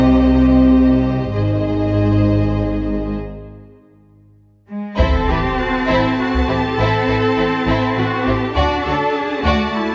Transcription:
Already playing: double bass section C2, cello section C3, french horn section C4, viola section G4, violin section C5 D#5
1.34 double bass section G#1, cello section G#2, french horn section D#4, viola section G#4, violin section C5 D#5
4.69 cello section G#3
4.98 double bass section A1, cello section C4, violin section E4 C5 A5, french horn section E4 A4, viola section A4, taiko, impact
5.29 double bass section A1, violin section E4 B4, viola section G4
5.58 viola section F#4
5.88 double bass section A1, violin section E4 C5, viola section E4
6.18 viola section F#4
6.34 taiko
6.48 double bass section A1, violin section E4 C5, viola section G4
6.77 double bass section A1, cello section C4, violin section E4 C5, viola section A4
7.08 double bass section A1, violin section E4 B4
7.37 double bass section A1, violin section E4 C5
7.66 double bass section A1, viola section E4, violin section E4 C5
7.96 double bass section A1, violin section E4 B4, viola section F#4
8.26 double bass section A1, violin section E4 C5, viola section G4
8.56 double bass section D2, cello section D4, violin section F#4 D5 A5, viola section F#4, french horn section F#4 A4
8.85 double bass section D2, violin section F#4 C#5, viola section A4
9.16 viola section G#4
9.43 double bass section D2, cello section A3, viola section F#4, violin section F#4 D5
9.75 viola section E4

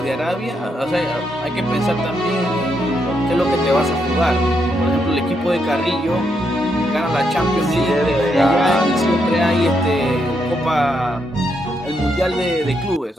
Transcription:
Already playing: double bass section B1, cello section B2, violin section F#4 B4
0.14 viola section A#3
0.49 viola section G#3
0.81 double bass section B1, viola section D#3 B4, violin section D#4 F#5
1.15 viola section F#3 F#4, violin section D#5
1.48 cello section G#3, viola section B3 G#4, violin section B4
1.65 violin section F#4
1.79 viola section G#3 B4, violin section G#4 D#5
1.98 violin section E4
2.11 viola section E3 G#4, cello section F#3, violin section F#4 E5
2.43 viola section G#3 E4, violin section E4 C#5
2.76 viola section E3 G#4, violin section D#4 E5
2.93 violin section B3
3.07 viola section G#3 E4, violin section C#4 C#5
3.38 double bass section E2, cello section E3, viola section A#3 F#4, violin section G#4 C#5
3.74 violin section F#4
4.04 double bass section D#2, cello section F#3, viola section B3 F#4, violin section B4
4.37 cello section B3
4.71 double bass section F#2, cello section A#3, viola section A#3 F#4, violin section C#4 C#5
5.38 violin section D#5
5.57 violin section D#4
5.73 violin section E4 C#5
5.91 violin section C#4
6.05 double bass section B1, cello section G#3, viola section B3 F#4, violin section D#4 B4
6.39 double bass section B1, cello section F#3, viola section B3 F#4, violin section B4
6.71 double bass section B1, cello section G#3, viola section B3 G#4, violin section B4
7.04 double bass section B1, cello section D#3, viola section B3 G#4, violin section G#4 B4
7.37 double bass section B1, cello section F#3, viola section G#3 G#4, violin section F#4 C#5
7.68 double bass section B1, viola section G#3 G#4, violin section E4 C#5
8.02 double bass section B1, cello section E3, viola section G#3 G#4, violin section D#4 C#5
8.34 double bass section B1, viola section G#3 G#4, violin section C#4 C#5
8.65 double bass section E2, cello section G#3, viola section A#3 F#4, violin section F#4 C#5
9.00 violin section E4
9.33 double bass section F#2, cello section F#3, viola section A#3 F#4, violin section D#4 E5
9.66 violin section C#4
9.99 double bass section B1, cello section D#3, violin section B3 D#5, viola section B3 F#4
11.34 double bass section F#1, cello section F#2, violin section A#5
11.51 violin section G#5
11.67 viola section A#3 F#4, violin section F#4 A#4
11.85 violin section F#5
11.99 double bass section C#2, cello section C#2, violin section F5
12.32 viola section A#3 F#4, violin section F#4 A#4 F#5
12.64 double bass section B1, cello section B2, violin section G#5

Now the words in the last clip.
de Arabia, o sea, hay que pensar también en, en qué es lo que te vas a jugar. Por ejemplo, el equipo de Carrillo gana la Champions League de, Siempre de allá y siempre hay este Copa, el Mundial de, de Clubes.